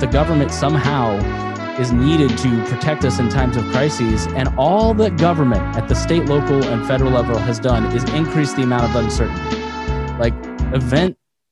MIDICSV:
0, 0, Header, 1, 5, 480
1, 0, Start_track
1, 0, Key_signature, 3, "major"
1, 0, Tempo, 722804
1, 76, Time_signature, 4, 2, 24, 8
1, 7359, End_track
2, 0, Start_track
2, 0, Title_t, "Trumpet"
2, 0, Program_c, 0, 56
2, 86, Note_on_c, 0, 64, 87
2, 323, Note_on_c, 0, 66, 82
2, 333, Note_off_c, 0, 64, 0
2, 567, Note_on_c, 0, 68, 94
2, 577, Note_off_c, 0, 66, 0
2, 802, Note_off_c, 0, 68, 0
2, 806, Note_on_c, 0, 66, 89
2, 1025, Note_off_c, 0, 66, 0
2, 1049, Note_on_c, 0, 64, 91
2, 1288, Note_on_c, 0, 66, 83
2, 1298, Note_off_c, 0, 64, 0
2, 1522, Note_off_c, 0, 66, 0
2, 1528, Note_on_c, 0, 66, 92
2, 2010, Note_on_c, 0, 68, 104
2, 2020, Note_off_c, 0, 66, 0
2, 2243, Note_off_c, 0, 68, 0
2, 2249, Note_on_c, 0, 69, 99
2, 3176, Note_off_c, 0, 69, 0
2, 3446, Note_on_c, 0, 61, 76
2, 3895, Note_off_c, 0, 61, 0
2, 3926, Note_on_c, 0, 64, 90
2, 4168, Note_on_c, 0, 66, 80
2, 4178, Note_off_c, 0, 64, 0
2, 4411, Note_on_c, 0, 68, 81
2, 4421, Note_off_c, 0, 66, 0
2, 4653, Note_on_c, 0, 66, 88
2, 4663, Note_off_c, 0, 68, 0
2, 4883, Note_off_c, 0, 66, 0
2, 4887, Note_on_c, 0, 64, 83
2, 4992, Note_off_c, 0, 64, 0
2, 5130, Note_on_c, 0, 66, 84
2, 5347, Note_off_c, 0, 66, 0
2, 5368, Note_on_c, 0, 66, 88
2, 5816, Note_off_c, 0, 66, 0
2, 5845, Note_on_c, 0, 68, 100
2, 6082, Note_on_c, 0, 69, 101
2, 6092, Note_off_c, 0, 68, 0
2, 7040, Note_off_c, 0, 69, 0
2, 7287, Note_on_c, 0, 62, 77
2, 7359, Note_off_c, 0, 62, 0
2, 7359, End_track
3, 0, Start_track
3, 0, Title_t, "Clean electric guitar"
3, 0, Program_c, 1, 27
3, 0, Note_on_c, 1, 54, 41
3, 0, Note_on_c, 1, 64, 53
3, 67, Note_off_c, 1, 54, 0
3, 70, Note_on_c, 1, 52, 68
3, 72, Note_off_c, 1, 64, 0
3, 74, Note_on_c, 1, 59, 72
3, 78, Note_on_c, 1, 62, 73
3, 82, Note_on_c, 1, 68, 79
3, 300, Note_off_c, 1, 52, 0
3, 308, Note_off_c, 1, 59, 0
3, 308, Note_on_c, 1, 52, 59
3, 313, Note_off_c, 1, 62, 0
3, 316, Note_on_c, 1, 59, 62
3, 319, Note_off_c, 1, 68, 0
3, 321, Note_on_c, 1, 62, 66
3, 327, Note_on_c, 1, 68, 59
3, 541, Note_off_c, 1, 52, 0
3, 546, Note_off_c, 1, 59, 0
3, 549, Note_on_c, 1, 52, 74
3, 550, Note_off_c, 1, 62, 0
3, 553, Note_off_c, 1, 68, 0
3, 554, Note_on_c, 1, 59, 75
3, 558, Note_on_c, 1, 62, 73
3, 561, Note_on_c, 1, 68, 81
3, 779, Note_off_c, 1, 52, 0
3, 787, Note_off_c, 1, 59, 0
3, 787, Note_on_c, 1, 52, 57
3, 792, Note_off_c, 1, 62, 0
3, 795, Note_on_c, 1, 59, 58
3, 799, Note_off_c, 1, 68, 0
3, 800, Note_on_c, 1, 62, 61
3, 806, Note_on_c, 1, 68, 59
3, 1155, Note_off_c, 1, 68, 0
3, 1163, Note_on_c, 1, 68, 51
3, 1164, Note_off_c, 1, 52, 0
3, 1166, Note_off_c, 1, 62, 0
3, 1168, Note_off_c, 1, 59, 0
3, 1174, Note_on_c, 1, 62, 50
3, 1183, Note_on_c, 1, 59, 46
3, 1266, Note_off_c, 1, 59, 0
3, 1268, Note_on_c, 1, 52, 63
3, 1272, Note_off_c, 1, 62, 0
3, 1274, Note_off_c, 1, 68, 0
3, 1274, Note_on_c, 1, 59, 62
3, 1280, Note_on_c, 1, 62, 58
3, 1285, Note_on_c, 1, 68, 64
3, 1393, Note_off_c, 1, 68, 0
3, 1401, Note_on_c, 1, 68, 53
3, 1404, Note_off_c, 1, 52, 0
3, 1405, Note_off_c, 1, 62, 0
3, 1407, Note_off_c, 1, 59, 0
3, 1413, Note_on_c, 1, 62, 46
3, 1420, Note_on_c, 1, 59, 42
3, 1508, Note_off_c, 1, 59, 0
3, 1510, Note_on_c, 1, 52, 73
3, 1512, Note_off_c, 1, 62, 0
3, 1513, Note_off_c, 1, 68, 0
3, 1516, Note_on_c, 1, 59, 72
3, 1520, Note_on_c, 1, 62, 75
3, 1523, Note_on_c, 1, 68, 75
3, 1742, Note_off_c, 1, 52, 0
3, 1749, Note_off_c, 1, 59, 0
3, 1750, Note_on_c, 1, 52, 53
3, 1754, Note_off_c, 1, 62, 0
3, 1757, Note_on_c, 1, 59, 58
3, 1760, Note_off_c, 1, 68, 0
3, 1762, Note_on_c, 1, 62, 61
3, 1768, Note_on_c, 1, 68, 55
3, 1872, Note_off_c, 1, 68, 0
3, 1880, Note_on_c, 1, 68, 52
3, 1882, Note_off_c, 1, 62, 0
3, 1885, Note_off_c, 1, 52, 0
3, 1889, Note_off_c, 1, 59, 0
3, 1890, Note_on_c, 1, 62, 45
3, 1896, Note_on_c, 1, 59, 39
3, 1992, Note_off_c, 1, 68, 0
3, 1992, Note_on_c, 1, 42, 67
3, 1995, Note_on_c, 1, 52, 68
3, 1997, Note_off_c, 1, 59, 0
3, 1997, Note_off_c, 1, 62, 0
3, 1999, Note_on_c, 1, 57, 82
3, 2002, Note_on_c, 1, 61, 82
3, 2222, Note_off_c, 1, 42, 0
3, 2230, Note_off_c, 1, 52, 0
3, 2230, Note_on_c, 1, 42, 55
3, 2235, Note_off_c, 1, 57, 0
3, 2238, Note_on_c, 1, 52, 53
3, 2239, Note_off_c, 1, 61, 0
3, 2243, Note_on_c, 1, 57, 59
3, 2246, Note_on_c, 1, 61, 67
3, 2464, Note_off_c, 1, 42, 0
3, 2470, Note_off_c, 1, 52, 0
3, 2472, Note_on_c, 1, 42, 64
3, 2473, Note_off_c, 1, 57, 0
3, 2477, Note_off_c, 1, 61, 0
3, 2477, Note_on_c, 1, 52, 79
3, 2481, Note_on_c, 1, 57, 71
3, 2485, Note_on_c, 1, 61, 73
3, 2705, Note_off_c, 1, 42, 0
3, 2712, Note_off_c, 1, 52, 0
3, 2713, Note_on_c, 1, 42, 58
3, 2719, Note_off_c, 1, 57, 0
3, 2719, Note_on_c, 1, 52, 63
3, 2721, Note_off_c, 1, 61, 0
3, 2727, Note_on_c, 1, 57, 64
3, 2731, Note_on_c, 1, 61, 63
3, 3077, Note_off_c, 1, 61, 0
3, 3085, Note_on_c, 1, 61, 55
3, 3087, Note_off_c, 1, 42, 0
3, 3088, Note_off_c, 1, 57, 0
3, 3090, Note_off_c, 1, 52, 0
3, 3096, Note_on_c, 1, 57, 53
3, 3103, Note_on_c, 1, 52, 45
3, 3193, Note_off_c, 1, 52, 0
3, 3193, Note_on_c, 1, 42, 66
3, 3195, Note_off_c, 1, 61, 0
3, 3196, Note_off_c, 1, 57, 0
3, 3201, Note_on_c, 1, 52, 64
3, 3204, Note_on_c, 1, 57, 71
3, 3209, Note_on_c, 1, 61, 76
3, 3320, Note_off_c, 1, 61, 0
3, 3327, Note_off_c, 1, 42, 0
3, 3328, Note_on_c, 1, 61, 50
3, 3330, Note_off_c, 1, 57, 0
3, 3331, Note_off_c, 1, 52, 0
3, 3338, Note_on_c, 1, 57, 47
3, 3346, Note_on_c, 1, 52, 42
3, 3431, Note_off_c, 1, 52, 0
3, 3434, Note_on_c, 1, 42, 66
3, 3435, Note_off_c, 1, 57, 0
3, 3436, Note_off_c, 1, 61, 0
3, 3439, Note_on_c, 1, 52, 74
3, 3443, Note_on_c, 1, 57, 71
3, 3448, Note_on_c, 1, 61, 77
3, 3663, Note_off_c, 1, 42, 0
3, 3669, Note_off_c, 1, 52, 0
3, 3671, Note_on_c, 1, 42, 55
3, 3676, Note_off_c, 1, 57, 0
3, 3677, Note_on_c, 1, 52, 54
3, 3680, Note_off_c, 1, 61, 0
3, 3684, Note_on_c, 1, 57, 57
3, 3688, Note_on_c, 1, 61, 57
3, 3794, Note_off_c, 1, 61, 0
3, 3802, Note_on_c, 1, 61, 45
3, 3805, Note_off_c, 1, 57, 0
3, 3806, Note_off_c, 1, 42, 0
3, 3809, Note_off_c, 1, 52, 0
3, 3813, Note_on_c, 1, 57, 47
3, 3822, Note_on_c, 1, 52, 38
3, 3913, Note_off_c, 1, 61, 0
3, 3913, Note_on_c, 1, 45, 64
3, 3915, Note_off_c, 1, 52, 0
3, 3918, Note_off_c, 1, 57, 0
3, 3918, Note_on_c, 1, 54, 68
3, 3921, Note_on_c, 1, 61, 78
3, 3925, Note_on_c, 1, 64, 76
3, 4146, Note_off_c, 1, 45, 0
3, 4152, Note_off_c, 1, 54, 0
3, 4154, Note_on_c, 1, 45, 56
3, 4159, Note_off_c, 1, 61, 0
3, 4160, Note_on_c, 1, 54, 52
3, 4161, Note_off_c, 1, 64, 0
3, 4167, Note_on_c, 1, 61, 59
3, 4171, Note_on_c, 1, 64, 55
3, 4384, Note_off_c, 1, 45, 0
3, 4390, Note_off_c, 1, 54, 0
3, 4392, Note_on_c, 1, 45, 72
3, 4394, Note_off_c, 1, 61, 0
3, 4398, Note_off_c, 1, 64, 0
3, 4398, Note_on_c, 1, 54, 67
3, 4402, Note_on_c, 1, 61, 68
3, 4406, Note_on_c, 1, 64, 82
3, 4626, Note_off_c, 1, 45, 0
3, 4633, Note_off_c, 1, 54, 0
3, 4634, Note_on_c, 1, 45, 55
3, 4639, Note_off_c, 1, 61, 0
3, 4641, Note_off_c, 1, 64, 0
3, 4641, Note_on_c, 1, 54, 61
3, 4646, Note_on_c, 1, 61, 61
3, 4651, Note_on_c, 1, 64, 62
3, 4994, Note_off_c, 1, 64, 0
3, 5002, Note_on_c, 1, 64, 49
3, 5004, Note_off_c, 1, 61, 0
3, 5007, Note_off_c, 1, 45, 0
3, 5011, Note_off_c, 1, 54, 0
3, 5012, Note_on_c, 1, 61, 47
3, 5020, Note_on_c, 1, 54, 40
3, 5106, Note_off_c, 1, 54, 0
3, 5106, Note_on_c, 1, 45, 57
3, 5111, Note_off_c, 1, 61, 0
3, 5114, Note_off_c, 1, 64, 0
3, 5114, Note_on_c, 1, 54, 62
3, 5119, Note_on_c, 1, 61, 61
3, 5125, Note_on_c, 1, 64, 68
3, 5232, Note_off_c, 1, 64, 0
3, 5240, Note_on_c, 1, 64, 45
3, 5244, Note_off_c, 1, 45, 0
3, 5244, Note_off_c, 1, 61, 0
3, 5247, Note_off_c, 1, 54, 0
3, 5252, Note_on_c, 1, 61, 43
3, 5258, Note_on_c, 1, 54, 39
3, 5349, Note_off_c, 1, 54, 0
3, 5352, Note_off_c, 1, 64, 0
3, 5352, Note_on_c, 1, 45, 70
3, 5353, Note_off_c, 1, 61, 0
3, 5357, Note_on_c, 1, 54, 69
3, 5361, Note_on_c, 1, 61, 77
3, 5363, Note_on_c, 1, 64, 77
3, 5581, Note_off_c, 1, 45, 0
3, 5588, Note_off_c, 1, 54, 0
3, 5589, Note_on_c, 1, 45, 53
3, 5593, Note_off_c, 1, 61, 0
3, 5596, Note_on_c, 1, 54, 52
3, 5600, Note_off_c, 1, 64, 0
3, 5601, Note_on_c, 1, 61, 57
3, 5607, Note_on_c, 1, 64, 59
3, 5716, Note_off_c, 1, 64, 0
3, 5724, Note_on_c, 1, 64, 49
3, 5725, Note_off_c, 1, 45, 0
3, 5726, Note_off_c, 1, 61, 0
3, 5728, Note_off_c, 1, 54, 0
3, 5734, Note_on_c, 1, 61, 46
3, 5743, Note_on_c, 1, 54, 40
3, 5830, Note_off_c, 1, 54, 0
3, 5831, Note_on_c, 1, 50, 68
3, 5835, Note_off_c, 1, 64, 0
3, 5838, Note_on_c, 1, 54, 74
3, 5839, Note_off_c, 1, 61, 0
3, 5841, Note_on_c, 1, 59, 76
3, 5846, Note_on_c, 1, 64, 76
3, 6061, Note_off_c, 1, 50, 0
3, 6068, Note_off_c, 1, 54, 0
3, 6069, Note_on_c, 1, 50, 59
3, 6074, Note_off_c, 1, 59, 0
3, 6076, Note_on_c, 1, 54, 60
3, 6080, Note_off_c, 1, 64, 0
3, 6082, Note_on_c, 1, 59, 55
3, 6088, Note_on_c, 1, 64, 60
3, 6303, Note_off_c, 1, 50, 0
3, 6308, Note_off_c, 1, 54, 0
3, 6311, Note_off_c, 1, 59, 0
3, 6311, Note_on_c, 1, 50, 74
3, 6315, Note_off_c, 1, 64, 0
3, 6316, Note_on_c, 1, 54, 72
3, 6319, Note_on_c, 1, 59, 76
3, 6323, Note_on_c, 1, 64, 73
3, 6546, Note_off_c, 1, 54, 0
3, 6552, Note_off_c, 1, 59, 0
3, 6554, Note_off_c, 1, 50, 0
3, 6554, Note_on_c, 1, 54, 57
3, 6556, Note_off_c, 1, 64, 0
3, 6560, Note_on_c, 1, 59, 63
3, 6564, Note_on_c, 1, 64, 62
3, 6915, Note_off_c, 1, 64, 0
3, 6923, Note_on_c, 1, 64, 59
3, 6926, Note_off_c, 1, 59, 0
3, 6928, Note_off_c, 1, 54, 0
3, 6934, Note_on_c, 1, 59, 58
3, 6941, Note_on_c, 1, 54, 43
3, 7026, Note_off_c, 1, 54, 0
3, 7027, Note_on_c, 1, 50, 66
3, 7031, Note_off_c, 1, 59, 0
3, 7034, Note_off_c, 1, 64, 0
3, 7034, Note_on_c, 1, 54, 65
3, 7039, Note_on_c, 1, 59, 70
3, 7044, Note_on_c, 1, 64, 80
3, 7150, Note_off_c, 1, 64, 0
3, 7158, Note_on_c, 1, 64, 50
3, 7159, Note_off_c, 1, 59, 0
3, 7164, Note_off_c, 1, 50, 0
3, 7167, Note_off_c, 1, 54, 0
3, 7167, Note_on_c, 1, 59, 46
3, 7176, Note_on_c, 1, 54, 40
3, 7269, Note_off_c, 1, 54, 0
3, 7271, Note_on_c, 1, 50, 72
3, 7272, Note_off_c, 1, 64, 0
3, 7274, Note_off_c, 1, 59, 0
3, 7277, Note_on_c, 1, 54, 74
3, 7282, Note_on_c, 1, 59, 80
3, 7285, Note_on_c, 1, 64, 81
3, 7359, Note_off_c, 1, 50, 0
3, 7359, Note_off_c, 1, 54, 0
3, 7359, Note_off_c, 1, 59, 0
3, 7359, Note_off_c, 1, 64, 0
3, 7359, End_track
4, 0, Start_track
4, 0, Title_t, "Fingered electric bass"
4, 0, Program_c, 2, 33
4, 76, Note_on_c, 2, 40, 101
4, 770, Note_off_c, 2, 40, 0
4, 797, Note_on_c, 2, 44, 75
4, 1094, Note_off_c, 2, 44, 0
4, 1276, Note_on_c, 2, 40, 92
4, 1660, Note_off_c, 2, 40, 0
4, 1998, Note_on_c, 2, 42, 93
4, 2691, Note_off_c, 2, 42, 0
4, 2719, Note_on_c, 2, 40, 81
4, 3015, Note_off_c, 2, 40, 0
4, 3197, Note_on_c, 2, 42, 88
4, 3581, Note_off_c, 2, 42, 0
4, 3673, Note_on_c, 2, 32, 81
4, 3866, Note_off_c, 2, 32, 0
4, 3918, Note_on_c, 2, 33, 99
4, 4611, Note_off_c, 2, 33, 0
4, 4636, Note_on_c, 2, 37, 79
4, 4934, Note_off_c, 2, 37, 0
4, 5118, Note_on_c, 2, 33, 94
4, 5502, Note_off_c, 2, 33, 0
4, 5838, Note_on_c, 2, 38, 92
4, 6531, Note_off_c, 2, 38, 0
4, 6556, Note_on_c, 2, 37, 83
4, 6854, Note_off_c, 2, 37, 0
4, 7039, Note_on_c, 2, 38, 88
4, 7359, Note_off_c, 2, 38, 0
4, 7359, End_track
5, 0, Start_track
5, 0, Title_t, "Drums"
5, 77, Note_on_c, 9, 36, 105
5, 79, Note_on_c, 9, 42, 72
5, 144, Note_off_c, 9, 36, 0
5, 146, Note_off_c, 9, 42, 0
5, 216, Note_on_c, 9, 38, 30
5, 282, Note_off_c, 9, 38, 0
5, 324, Note_on_c, 9, 42, 69
5, 391, Note_off_c, 9, 42, 0
5, 460, Note_on_c, 9, 42, 55
5, 527, Note_off_c, 9, 42, 0
5, 556, Note_on_c, 9, 42, 84
5, 565, Note_on_c, 9, 38, 102
5, 622, Note_off_c, 9, 42, 0
5, 631, Note_off_c, 9, 38, 0
5, 797, Note_on_c, 9, 36, 72
5, 800, Note_on_c, 9, 42, 58
5, 864, Note_off_c, 9, 36, 0
5, 867, Note_off_c, 9, 42, 0
5, 931, Note_on_c, 9, 42, 44
5, 997, Note_off_c, 9, 42, 0
5, 1034, Note_on_c, 9, 42, 76
5, 1101, Note_off_c, 9, 42, 0
5, 1167, Note_on_c, 9, 42, 29
5, 1233, Note_off_c, 9, 42, 0
5, 1267, Note_on_c, 9, 42, 75
5, 1277, Note_on_c, 9, 36, 80
5, 1333, Note_off_c, 9, 42, 0
5, 1344, Note_off_c, 9, 36, 0
5, 1413, Note_on_c, 9, 42, 51
5, 1480, Note_off_c, 9, 42, 0
5, 1518, Note_on_c, 9, 42, 74
5, 1524, Note_on_c, 9, 38, 110
5, 1584, Note_off_c, 9, 42, 0
5, 1590, Note_off_c, 9, 38, 0
5, 1643, Note_on_c, 9, 42, 30
5, 1709, Note_off_c, 9, 42, 0
5, 1766, Note_on_c, 9, 42, 64
5, 1832, Note_off_c, 9, 42, 0
5, 1892, Note_on_c, 9, 42, 56
5, 1958, Note_off_c, 9, 42, 0
5, 2002, Note_on_c, 9, 42, 79
5, 2068, Note_off_c, 9, 42, 0
5, 2239, Note_on_c, 9, 36, 89
5, 2245, Note_on_c, 9, 42, 67
5, 2305, Note_off_c, 9, 36, 0
5, 2311, Note_off_c, 9, 42, 0
5, 2380, Note_on_c, 9, 42, 56
5, 2446, Note_off_c, 9, 42, 0
5, 2474, Note_on_c, 9, 42, 82
5, 2483, Note_on_c, 9, 38, 98
5, 2541, Note_off_c, 9, 42, 0
5, 2550, Note_off_c, 9, 38, 0
5, 2616, Note_on_c, 9, 42, 33
5, 2683, Note_off_c, 9, 42, 0
5, 2718, Note_on_c, 9, 36, 70
5, 2720, Note_on_c, 9, 42, 53
5, 2784, Note_off_c, 9, 36, 0
5, 2786, Note_off_c, 9, 42, 0
5, 2851, Note_on_c, 9, 42, 42
5, 2917, Note_off_c, 9, 42, 0
5, 2957, Note_on_c, 9, 42, 77
5, 2960, Note_on_c, 9, 36, 77
5, 3023, Note_off_c, 9, 42, 0
5, 3026, Note_off_c, 9, 36, 0
5, 3088, Note_on_c, 9, 42, 28
5, 3154, Note_off_c, 9, 42, 0
5, 3189, Note_on_c, 9, 42, 76
5, 3198, Note_on_c, 9, 36, 76
5, 3255, Note_off_c, 9, 42, 0
5, 3265, Note_off_c, 9, 36, 0
5, 3336, Note_on_c, 9, 42, 51
5, 3402, Note_off_c, 9, 42, 0
5, 3440, Note_on_c, 9, 42, 76
5, 3446, Note_on_c, 9, 38, 97
5, 3507, Note_off_c, 9, 42, 0
5, 3512, Note_off_c, 9, 38, 0
5, 3674, Note_on_c, 9, 36, 80
5, 3685, Note_on_c, 9, 42, 65
5, 3740, Note_off_c, 9, 36, 0
5, 3751, Note_off_c, 9, 42, 0
5, 3810, Note_on_c, 9, 42, 58
5, 3876, Note_off_c, 9, 42, 0
5, 3917, Note_on_c, 9, 36, 99
5, 3919, Note_on_c, 9, 42, 75
5, 3984, Note_off_c, 9, 36, 0
5, 3985, Note_off_c, 9, 42, 0
5, 4052, Note_on_c, 9, 38, 28
5, 4119, Note_off_c, 9, 38, 0
5, 4163, Note_on_c, 9, 42, 70
5, 4230, Note_off_c, 9, 42, 0
5, 4298, Note_on_c, 9, 42, 54
5, 4364, Note_off_c, 9, 42, 0
5, 4393, Note_on_c, 9, 42, 89
5, 4402, Note_on_c, 9, 38, 95
5, 4459, Note_off_c, 9, 42, 0
5, 4468, Note_off_c, 9, 38, 0
5, 4637, Note_on_c, 9, 36, 74
5, 4639, Note_on_c, 9, 42, 56
5, 4703, Note_off_c, 9, 36, 0
5, 4705, Note_off_c, 9, 42, 0
5, 4770, Note_on_c, 9, 42, 45
5, 4836, Note_off_c, 9, 42, 0
5, 4875, Note_on_c, 9, 42, 76
5, 4942, Note_off_c, 9, 42, 0
5, 5008, Note_on_c, 9, 42, 31
5, 5074, Note_off_c, 9, 42, 0
5, 5106, Note_on_c, 9, 42, 74
5, 5117, Note_on_c, 9, 36, 76
5, 5172, Note_off_c, 9, 42, 0
5, 5184, Note_off_c, 9, 36, 0
5, 5251, Note_on_c, 9, 42, 48
5, 5317, Note_off_c, 9, 42, 0
5, 5355, Note_on_c, 9, 42, 82
5, 5360, Note_on_c, 9, 38, 101
5, 5421, Note_off_c, 9, 42, 0
5, 5427, Note_off_c, 9, 38, 0
5, 5478, Note_on_c, 9, 42, 33
5, 5545, Note_off_c, 9, 42, 0
5, 5602, Note_on_c, 9, 42, 63
5, 5668, Note_off_c, 9, 42, 0
5, 5726, Note_on_c, 9, 42, 57
5, 5792, Note_off_c, 9, 42, 0
5, 5835, Note_on_c, 9, 42, 82
5, 5902, Note_off_c, 9, 42, 0
5, 5972, Note_on_c, 9, 38, 30
5, 6039, Note_off_c, 9, 38, 0
5, 6077, Note_on_c, 9, 36, 91
5, 6081, Note_on_c, 9, 42, 65
5, 6144, Note_off_c, 9, 36, 0
5, 6147, Note_off_c, 9, 42, 0
5, 6218, Note_on_c, 9, 42, 53
5, 6284, Note_off_c, 9, 42, 0
5, 6312, Note_on_c, 9, 42, 86
5, 6321, Note_on_c, 9, 38, 105
5, 6379, Note_off_c, 9, 42, 0
5, 6388, Note_off_c, 9, 38, 0
5, 6557, Note_on_c, 9, 36, 76
5, 6559, Note_on_c, 9, 42, 58
5, 6624, Note_off_c, 9, 36, 0
5, 6626, Note_off_c, 9, 42, 0
5, 6691, Note_on_c, 9, 42, 48
5, 6757, Note_off_c, 9, 42, 0
5, 6798, Note_on_c, 9, 42, 78
5, 6800, Note_on_c, 9, 36, 77
5, 6864, Note_off_c, 9, 42, 0
5, 6866, Note_off_c, 9, 36, 0
5, 6930, Note_on_c, 9, 42, 29
5, 6996, Note_off_c, 9, 42, 0
5, 7030, Note_on_c, 9, 42, 75
5, 7039, Note_on_c, 9, 36, 75
5, 7096, Note_off_c, 9, 42, 0
5, 7105, Note_off_c, 9, 36, 0
5, 7177, Note_on_c, 9, 42, 50
5, 7244, Note_off_c, 9, 42, 0
5, 7278, Note_on_c, 9, 42, 77
5, 7284, Note_on_c, 9, 38, 110
5, 7345, Note_off_c, 9, 42, 0
5, 7350, Note_off_c, 9, 38, 0
5, 7359, End_track
0, 0, End_of_file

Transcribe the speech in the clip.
the government somehow is needed to protect us in times of crises. And all that government at the state, local, and federal level has done is increase the amount of uncertainty. Like event